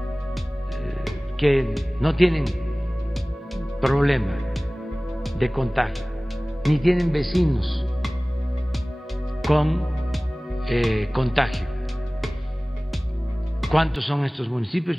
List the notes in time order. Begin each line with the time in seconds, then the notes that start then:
Already playing: F#1 B3 F#4 C#5 D#5
0.37 kick, closed hi-hat
0.72 closed hi-hat
1.07 kick, cross-stick, closed hi-hat
1.77 A1 A3, kick, closed hi-hat
1.92 E4
2.16 B4
2.46 kick, closed hi-hat
3.16 kick, closed hi-hat
3.51 E1, closed hi-hat
3.86 A1, kick, cross-stick, closed hi-hat
4.56 kick, closed hi-hat
4.91 E1
5.26 kick, closed hi-hat
5.95 closed hi-hat
6.31 closed hi-hat
6.65 cross-stick, closed hi-hat
7.00 closed hi-hat
7.34 B1 B3, kick, closed hi-hat
7.56 D#5
7.62 F#4
8.05 kick, cross-stick, closed hi-hat
8.74 kick, closed hi-hat
9.09 F#1, closed hi-hat
9.44 B1, kick, cross-stick, closed hi-hat
10.14 kick, closed hi-hat
10.49 F#1
10.84 kick, cross-stick, closed hi-hat
11.54 kick, closed hi-hat
11.89 closed hi-hat
12.23 kick, cross-stick, closed hi-hat
12.93 A1 A3, kick, closed hi-hat
13.01 E4
13.47 B4
13.63 kick, cross-stick, closed hi-hat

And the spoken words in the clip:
eh, que no tienen problema de contagio, ni tienen vecinos con eh, contagio. ¿Cuántos son estos municipios?